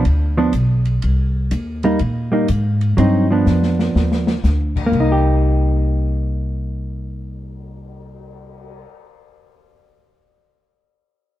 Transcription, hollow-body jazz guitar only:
0, 0, Header, 1, 2, 480
1, 0, Start_track
1, 0, Key_signature, -3, "minor"
1, 0, Tempo, 488242
1, 1001, Time_signature, 4, 2, 24, 8
1, 11208, End_track
2, 0, Start_track
2, 0, Title_t, "Hollow-body jazz guitar"
2, 0, Program_c, 0, 26
2, 369, Note_on_c, 0, 53, 57
2, 373, Note_on_c, 0, 59, 63
2, 376, Note_on_c, 0, 62, 61
2, 509, Note_off_c, 0, 53, 0
2, 511, Note_off_c, 0, 59, 0
2, 513, Note_off_c, 0, 62, 0
2, 1810, Note_on_c, 0, 55, 51
2, 1814, Note_on_c, 0, 58, 56
2, 1819, Note_on_c, 0, 63, 62
2, 1950, Note_off_c, 0, 55, 0
2, 1952, Note_off_c, 0, 58, 0
2, 1955, Note_off_c, 0, 63, 0
2, 2278, Note_on_c, 0, 55, 49
2, 2287, Note_on_c, 0, 58, 57
2, 2291, Note_on_c, 0, 63, 57
2, 2424, Note_off_c, 0, 55, 0
2, 2429, Note_off_c, 0, 58, 0
2, 2431, Note_off_c, 0, 63, 0
2, 2920, Note_on_c, 0, 54, 54
2, 2934, Note_on_c, 0, 60, 59
2, 2943, Note_on_c, 0, 63, 65
2, 3207, Note_off_c, 0, 54, 0
2, 3214, Note_off_c, 0, 60, 0
2, 3219, Note_off_c, 0, 63, 0
2, 3249, Note_on_c, 0, 53, 53
2, 3263, Note_on_c, 0, 59, 57
2, 3263, Note_on_c, 0, 62, 59
2, 4269, Note_off_c, 0, 53, 0
2, 4276, Note_off_c, 0, 59, 0
2, 4276, Note_off_c, 0, 62, 0
2, 4783, Note_on_c, 0, 58, 54
2, 4918, Note_on_c, 0, 63, 52
2, 5032, Note_on_c, 0, 67, 55
2, 8659, Note_off_c, 0, 58, 0
2, 8794, Note_off_c, 0, 63, 0
2, 8908, Note_off_c, 0, 67, 0
2, 11208, End_track
0, 0, End_of_file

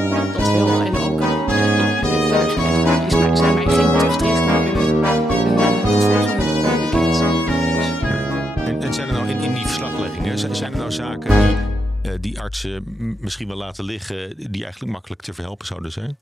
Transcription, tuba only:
0, 0, Header, 1, 2, 480
1, 0, Start_track
1, 0, Key_signature, 5, "minor"
1, 0, Tempo, 544959
1, 344, Time_signature, 2, 2, 24, 8
1, 12245, End_track
2, 0, Start_track
2, 0, Title_t, "Tuba"
2, 0, Program_c, 0, 58
2, 0, Note_on_c, 0, 43, 106
2, 263, Note_off_c, 0, 43, 0
2, 337, Note_on_c, 0, 44, 127
2, 740, Note_off_c, 0, 44, 0
2, 817, Note_on_c, 0, 39, 117
2, 1220, Note_off_c, 0, 39, 0
2, 1301, Note_on_c, 0, 44, 123
2, 1702, Note_off_c, 0, 44, 0
2, 1779, Note_on_c, 0, 39, 110
2, 2181, Note_off_c, 0, 39, 0
2, 2254, Note_on_c, 0, 40, 127
2, 2659, Note_off_c, 0, 40, 0
2, 2735, Note_on_c, 0, 40, 127
2, 3139, Note_off_c, 0, 40, 0
2, 3221, Note_on_c, 0, 40, 127
2, 3623, Note_off_c, 0, 40, 0
2, 3696, Note_on_c, 0, 40, 119
2, 4100, Note_off_c, 0, 40, 0
2, 4181, Note_on_c, 0, 39, 127
2, 4583, Note_off_c, 0, 39, 0
2, 4665, Note_on_c, 0, 34, 127
2, 5065, Note_off_c, 0, 34, 0
2, 5137, Note_on_c, 0, 44, 126
2, 5501, Note_off_c, 0, 44, 0
2, 5622, Note_on_c, 0, 39, 113
2, 6023, Note_off_c, 0, 39, 0
2, 6098, Note_on_c, 0, 40, 121
2, 6501, Note_off_c, 0, 40, 0
2, 6569, Note_on_c, 0, 40, 110
2, 6977, Note_off_c, 0, 40, 0
2, 7063, Note_on_c, 0, 37, 99
2, 7464, Note_off_c, 0, 37, 0
2, 7534, Note_on_c, 0, 39, 92
2, 7940, Note_off_c, 0, 39, 0
2, 8013, Note_on_c, 0, 44, 91
2, 8419, Note_off_c, 0, 44, 0
2, 8501, Note_on_c, 0, 39, 78
2, 8903, Note_off_c, 0, 39, 0
2, 8983, Note_on_c, 0, 44, 93
2, 9384, Note_off_c, 0, 44, 0
2, 9462, Note_on_c, 0, 39, 73
2, 9863, Note_off_c, 0, 39, 0
2, 9941, Note_on_c, 0, 44, 121
2, 10143, Note_off_c, 0, 44, 0
2, 12245, End_track
0, 0, End_of_file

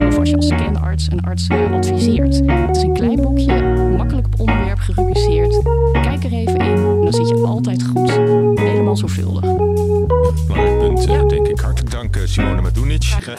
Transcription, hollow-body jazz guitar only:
0, 0, Header, 1, 2, 480
1, 0, Start_track
1, 0, Key_signature, -6, "minor"
1, 0, Tempo, 494234
1, 655, Time_signature, 4, 2, 24, 8
1, 12816, End_track
2, 0, Start_track
2, 0, Title_t, "Hollow-body jazz guitar"
2, 0, Program_c, 0, 26
2, 5, Note_on_c, 0, 53, 57
2, 13, Note_on_c, 0, 56, 73
2, 15, Note_on_c, 0, 62, 62
2, 150, Note_off_c, 0, 53, 0
2, 154, Note_off_c, 0, 56, 0
2, 155, Note_off_c, 0, 62, 0
2, 495, Note_on_c, 0, 51, 66
2, 502, Note_on_c, 0, 58, 64
2, 508, Note_on_c, 0, 61, 63
2, 508, Note_on_c, 0, 66, 67
2, 635, Note_off_c, 0, 51, 0
2, 639, Note_off_c, 0, 58, 0
2, 641, Note_off_c, 0, 66, 0
2, 642, Note_off_c, 0, 61, 0
2, 1463, Note_on_c, 0, 51, 62
2, 1468, Note_on_c, 0, 58, 63
2, 1470, Note_on_c, 0, 61, 66
2, 1473, Note_on_c, 0, 66, 62
2, 2064, Note_off_c, 0, 51, 0
2, 2066, Note_off_c, 0, 58, 0
2, 2067, Note_off_c, 0, 61, 0
2, 2069, Note_off_c, 0, 66, 0
2, 2414, Note_on_c, 0, 51, 59
2, 2423, Note_on_c, 0, 58, 62
2, 2427, Note_on_c, 0, 61, 60
2, 2430, Note_on_c, 0, 66, 73
2, 2554, Note_off_c, 0, 51, 0
2, 2559, Note_off_c, 0, 58, 0
2, 2561, Note_off_c, 0, 61, 0
2, 2562, Note_off_c, 0, 66, 0
2, 3391, Note_on_c, 0, 51, 76
2, 3395, Note_on_c, 0, 58, 68
2, 3399, Note_on_c, 0, 61, 65
2, 3402, Note_on_c, 0, 66, 66
2, 3988, Note_off_c, 0, 51, 0
2, 3990, Note_off_c, 0, 58, 0
2, 3992, Note_off_c, 0, 61, 0
2, 3994, Note_off_c, 0, 66, 0
2, 4350, Note_on_c, 0, 51, 64
2, 4353, Note_on_c, 0, 58, 73
2, 4354, Note_on_c, 0, 61, 71
2, 4360, Note_on_c, 0, 66, 75
2, 4482, Note_off_c, 0, 51, 0
2, 4484, Note_off_c, 0, 58, 0
2, 4485, Note_off_c, 0, 61, 0
2, 4488, Note_off_c, 0, 66, 0
2, 5776, Note_on_c, 0, 58, 65
2, 5777, Note_on_c, 0, 51, 62
2, 5784, Note_on_c, 0, 61, 75
2, 5789, Note_on_c, 0, 66, 77
2, 5916, Note_off_c, 0, 58, 0
2, 5917, Note_off_c, 0, 51, 0
2, 5920, Note_off_c, 0, 61, 0
2, 5923, Note_off_c, 0, 66, 0
2, 6411, Note_on_c, 0, 51, 48
2, 6411, Note_on_c, 0, 58, 60
2, 6416, Note_on_c, 0, 66, 64
2, 6417, Note_on_c, 0, 61, 60
2, 6710, Note_off_c, 0, 51, 0
2, 6710, Note_off_c, 0, 58, 0
2, 6712, Note_off_c, 0, 66, 0
2, 6713, Note_off_c, 0, 61, 0
2, 7853, Note_on_c, 0, 51, 50
2, 7858, Note_on_c, 0, 58, 50
2, 7860, Note_on_c, 0, 66, 60
2, 7861, Note_on_c, 0, 61, 60
2, 8151, Note_off_c, 0, 51, 0
2, 8153, Note_off_c, 0, 58, 0
2, 8155, Note_off_c, 0, 61, 0
2, 8155, Note_off_c, 0, 66, 0
2, 8327, Note_on_c, 0, 54, 49
2, 8334, Note_on_c, 0, 59, 54
2, 8336, Note_on_c, 0, 63, 57
2, 8628, Note_off_c, 0, 54, 0
2, 8631, Note_off_c, 0, 59, 0
2, 8633, Note_off_c, 0, 63, 0
2, 10244, Note_on_c, 0, 54, 44
2, 10252, Note_on_c, 0, 59, 50
2, 10256, Note_on_c, 0, 63, 57
2, 10547, Note_off_c, 0, 54, 0
2, 10550, Note_off_c, 0, 59, 0
2, 10552, Note_off_c, 0, 63, 0
2, 12029, Note_on_c, 0, 54, 63
2, 12039, Note_on_c, 0, 60, 71
2, 12042, Note_on_c, 0, 63, 73
2, 12162, Note_off_c, 0, 54, 0
2, 12167, Note_off_c, 0, 60, 0
2, 12169, Note_off_c, 0, 63, 0
2, 12816, End_track
0, 0, End_of_file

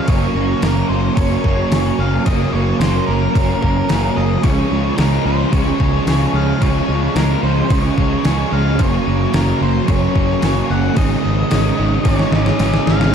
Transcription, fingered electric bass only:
0, 0, Header, 1, 2, 480
1, 0, Start_track
1, 0, Key_signature, -5, "major"
1, 0, Tempo, 543971
1, 77, Time_signature, 4, 2, 24, 8
1, 11596, End_track
2, 0, Start_track
2, 0, Title_t, "Fingered electric bass"
2, 0, Program_c, 0, 33
2, 71, Note_on_c, 0, 30, 84
2, 232, Note_off_c, 0, 30, 0
2, 307, Note_on_c, 0, 30, 77
2, 469, Note_off_c, 0, 30, 0
2, 553, Note_on_c, 0, 30, 93
2, 713, Note_off_c, 0, 30, 0
2, 792, Note_on_c, 0, 30, 85
2, 953, Note_off_c, 0, 30, 0
2, 1035, Note_on_c, 0, 30, 91
2, 1195, Note_off_c, 0, 30, 0
2, 1273, Note_on_c, 0, 30, 93
2, 1434, Note_off_c, 0, 30, 0
2, 1514, Note_on_c, 0, 30, 87
2, 1675, Note_off_c, 0, 30, 0
2, 1753, Note_on_c, 0, 30, 88
2, 1914, Note_off_c, 0, 30, 0
2, 1998, Note_on_c, 0, 30, 80
2, 2157, Note_off_c, 0, 30, 0
2, 2236, Note_on_c, 0, 30, 77
2, 2396, Note_off_c, 0, 30, 0
2, 2470, Note_on_c, 0, 30, 91
2, 2632, Note_off_c, 0, 30, 0
2, 2721, Note_on_c, 0, 30, 86
2, 2880, Note_off_c, 0, 30, 0
2, 2960, Note_on_c, 0, 30, 83
2, 3120, Note_off_c, 0, 30, 0
2, 3199, Note_on_c, 0, 30, 89
2, 3359, Note_off_c, 0, 30, 0
2, 3449, Note_on_c, 0, 30, 86
2, 3605, Note_off_c, 0, 30, 0
2, 3683, Note_on_c, 0, 30, 82
2, 3842, Note_off_c, 0, 30, 0
2, 3917, Note_on_c, 0, 37, 82
2, 4078, Note_off_c, 0, 37, 0
2, 4162, Note_on_c, 0, 37, 80
2, 4322, Note_off_c, 0, 37, 0
2, 4397, Note_on_c, 0, 37, 86
2, 4558, Note_off_c, 0, 37, 0
2, 4636, Note_on_c, 0, 37, 86
2, 4798, Note_off_c, 0, 37, 0
2, 4876, Note_on_c, 0, 37, 88
2, 5037, Note_off_c, 0, 37, 0
2, 5117, Note_on_c, 0, 37, 88
2, 5278, Note_off_c, 0, 37, 0
2, 5354, Note_on_c, 0, 37, 88
2, 5516, Note_off_c, 0, 37, 0
2, 5589, Note_on_c, 0, 37, 83
2, 5752, Note_off_c, 0, 37, 0
2, 5839, Note_on_c, 0, 37, 90
2, 5999, Note_off_c, 0, 37, 0
2, 6078, Note_on_c, 0, 37, 78
2, 6238, Note_off_c, 0, 37, 0
2, 6314, Note_on_c, 0, 37, 92
2, 6476, Note_off_c, 0, 37, 0
2, 6556, Note_on_c, 0, 37, 88
2, 6717, Note_off_c, 0, 37, 0
2, 6797, Note_on_c, 0, 37, 86
2, 6958, Note_off_c, 0, 37, 0
2, 7043, Note_on_c, 0, 37, 83
2, 7202, Note_off_c, 0, 37, 0
2, 7283, Note_on_c, 0, 37, 83
2, 7442, Note_off_c, 0, 37, 0
2, 7520, Note_on_c, 0, 37, 84
2, 7759, Note_on_c, 0, 30, 91
2, 7773, Note_off_c, 0, 37, 0
2, 7919, Note_off_c, 0, 30, 0
2, 8007, Note_on_c, 0, 30, 84
2, 8164, Note_off_c, 0, 30, 0
2, 8245, Note_on_c, 0, 30, 84
2, 8402, Note_off_c, 0, 30, 0
2, 8482, Note_on_c, 0, 30, 82
2, 8640, Note_off_c, 0, 30, 0
2, 8723, Note_on_c, 0, 30, 93
2, 8880, Note_off_c, 0, 30, 0
2, 8964, Note_on_c, 0, 30, 90
2, 9120, Note_off_c, 0, 30, 0
2, 9200, Note_on_c, 0, 30, 90
2, 9358, Note_off_c, 0, 30, 0
2, 9443, Note_on_c, 0, 30, 86
2, 9599, Note_off_c, 0, 30, 0
2, 9677, Note_on_c, 0, 32, 85
2, 9835, Note_off_c, 0, 32, 0
2, 9931, Note_on_c, 0, 32, 78
2, 10084, Note_off_c, 0, 32, 0
2, 10169, Note_on_c, 0, 32, 87
2, 10323, Note_off_c, 0, 32, 0
2, 10407, Note_on_c, 0, 32, 89
2, 10561, Note_off_c, 0, 32, 0
2, 10636, Note_on_c, 0, 32, 83
2, 10794, Note_off_c, 0, 32, 0
2, 10871, Note_on_c, 0, 32, 85
2, 11030, Note_off_c, 0, 32, 0
2, 11116, Note_on_c, 0, 32, 94
2, 11273, Note_off_c, 0, 32, 0
2, 11354, Note_on_c, 0, 32, 86
2, 11590, Note_off_c, 0, 32, 0
2, 11596, End_track
0, 0, End_of_file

